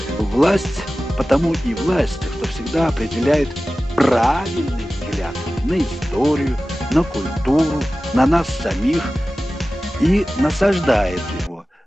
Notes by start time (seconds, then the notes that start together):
Already playing: G3 C4 D#4
0.09 C2 F3 D#4 C5, closed hi-hat, tambourine, high conga
0.20 D#3 G4, kick, closed hi-hat, tambourine
0.31 C2 F3 G4, closed hi-hat, tambourine
0.42 C2 F3 D#4 C5, open hi-hat, tambourine, high conga
0.54 C2 D#3 G4, closed hi-hat, tambourine
0.65 F3 G4, kick, snare, closed hi-hat, tambourine
0.76 C2 F3 C5 D#5, closed hi-hat, tambourine
0.87 C2 D#3 G4, open hi-hat, tambourine
0.98 C2 F3 G4, closed hi-hat, tambourine, high conga
1.10 F3 C5 D#5, kick, closed hi-hat, tambourine
1.21 C2 D#3 G4, snare, closed hi-hat, tambourine
1.32 C2 F3 G4, kick, open hi-hat, tambourine
1.43 C2 F3 D#4 C5, closed hi-hat, tambourine, high conga
1.54 D#3 G4, kick, snare, closed hi-hat, tambourine
1.66 C2 F3 G4, closed hi-hat, tambourine
1.77 C2 F3 G4 A#4, open hi-hat, tambourine
1.88 C2 D#3 G4, tambourine, high conga
1.99 F3 G4, kick, closed hi-hat, tambourine
2.10 C2 F3 G4, closed hi-hat, tambourine
2.21 C2 D#3 D#4 G4, kick, open hi-hat, tambourine
2.33 C2 F3 G4, open hi-hat, tambourine
2.44 F3 G4, kick, snare, closed hi-hat, tambourine
2.55 C2 D#3 D#4 G4, closed hi-hat, tambourine
2.66 C2 F3 G4, open hi-hat, tambourine
2.78 C2 F3 G4, closed hi-hat, tambourine
2.89 F3 G#3 C4 F4 G#4 F5, kick, closed hi-hat, tambourine, crash
3.00 F2 F3 F4, closed hi-hat, tambourine
3.11 F2 D#3 F4, open hi-hat, tambourine
3.22 F2 F3 G#4 F5, closed hi-hat, tambourine, high conga
3.34 F3 F4, kick, snare, closed hi-hat, tambourine
3.45 F2 D#3 F4, closed hi-hat, tambourine
3.56 F2 F3 F4, open hi-hat, tambourine
3.67 F2 F3 C5 D#5, closed hi-hat, tambourine, high conga
3.78 D#3 F4, kick, closed hi-hat, tambourine
3.90 F2 F3 F4, closed hi-hat, tambourine
4.01 F2 F3 G#4 C5, open hi-hat, tambourine, high conga
4.12 F2 D#3 F4, closed hi-hat, tambourine
4.23 F3 F4, kick, snare, closed hi-hat, tambourine
4.34 F2 F3 G#4 F5, closed hi-hat, tambourine
4.45 F2 D#3 F4, open hi-hat, tambourine
4.57 F2 F3 F4, closed hi-hat, tambourine, high conga
4.68 F3 G4 G#4 F5, kick, closed hi-hat, tambourine
4.79 F2 D#3 F4, snare, closed hi-hat, tambourine
4.90 F2 F3 F4, kick, open hi-hat, tambourine
5.01 F2 F3 C5 D#5, closed hi-hat, tambourine, high conga
5.13 D#3 F4, kick, snare, closed hi-hat, tambourine
5.24 F2 F3 F4, closed hi-hat, tambourine
5.35 F2 F3 G#4 C5, open hi-hat, tambourine
5.46 F2 D#3 F4, closed hi-hat, tambourine, high conga
5.57 F3 F4, kick, closed hi-hat, tambourine
5.68 F2 F3 F4, closed hi-hat, tambourine
5.80 F2 D#3 G#4 C5, kick, open hi-hat, tambourine
5.91 F2 F3 F4, open hi-hat, tambourine
6.02 F3 F4, kick, snare, closed hi-hat, tambourine
6.13 F2 D#3 G#4 C5, closed hi-hat, tambourine
6.25 F2 F3 F4, open hi-hat, tambourine
6.36 F2 F3 F4, closed hi-hat, tambourine
6.47 D#3 C#4 F4 F5 G#5, kick, closed hi-hat, tambourine
6.58 C#2 F3 C#5, closed hi-hat, tambourine
6.69 C#2 F3 C#5, open hi-hat, tambourine
6.80 C#2 D#3 F5 G#5, tambourine, high conga
6.92 F3 C#5, kick, snare, closed hi-hat, tambourine
7.03 C#2 F3 C#5, closed hi-hat, tambourine
7.14 C#2 D#3 C#5, open hi-hat, tambourine
7.25 C#2 F3 F5 G#5, closed hi-hat, tambourine, high conga
7.36 F3 C#5, kick, closed hi-hat, tambourine
7.48 C#2 D#3 C#5, closed hi-hat, tambourine
7.59 C#2 F3 C#5 F5, open hi-hat, tambourine, high conga
7.70 C#2 F3 C#5, closed hi-hat, tambourine
7.81 D#3 C#5, kick, snare, closed hi-hat, tambourine
7.92 C#2 F3 F5 G#5, closed hi-hat, tambourine
8.04 C#2 F3 C#5, open hi-hat, tambourine
8.15 C#2 D#3 C#5, tambourine, high conga
8.26 F3 F5 G#5, kick, closed hi-hat, tambourine
8.37 C#2 F3 C#5, snare, closed hi-hat, tambourine
8.48 C#2 D#3 C#5, kick, open hi-hat, tambourine
8.59 C#2 F3 F5 G#5, closed hi-hat, tambourine, high conga
8.71 F3 C#5, kick, snare, closed hi-hat, tambourine
8.82 C#2 D#3 C#5, closed hi-hat, tambourine
8.93 C#2 F3 C#5 F5, open hi-hat, tambourine
9.04 C#2 F3 C#5, closed hi-hat, tambourine, high conga
9.15 D#3 C#5, kick, closed hi-hat, tambourine
9.27 C#2 F3 C#5, closed hi-hat, tambourine
9.38 G#1 C4 F4 C#5, kick, open hi-hat, tambourine
9.49 C#2 F3 C#5, open hi-hat, tambourine
9.60 G#3 C#5, kick, snare, closed hi-hat, tambourine
9.71 D#2 G#3 F4 C#5, closed hi-hat, tambourine
9.83 C#2 G#3 C#5, open hi-hat, tambourine
9.94 C#2 F2 C#5, closed hi-hat, tambourine
10.05 D#3 F3 D#4 G4 A#4 G5 A#5, kick, closed hi-hat, tambourine
10.16 D#2 D#3 D#5, closed hi-hat, tambourine
10.27 D#2 F3 D#5, open hi-hat, tambourine
10.39 D#2 F3 G5 A#5, closed hi-hat, tambourine, high conga
10.50 D#3 D#5, kick, snare, closed hi-hat, tambourine
10.61 D#2 F3 D#5, closed hi-hat, tambourine
10.72 D#2 F3 D#5, open hi-hat, tambourine
10.84 D#2 D#3 D#5 G5, closed hi-hat, tambourine, high conga
10.95 F3 D#5, kick, closed hi-hat, tambourine
11.06 D#2 F3 D#5, closed hi-hat, tambourine
11.17 D#2 D#3 D#5 G5, open hi-hat, tambourine, high conga
11.28 D#2 F3 D#5, closed hi-hat, tambourine
11.39 F3 D#5, kick, snare, closed hi-hat, tambourine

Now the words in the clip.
Власть потому и власть, что всегда определяет правильный взгляд на историю, на культуру, на нас самих и насаждает его,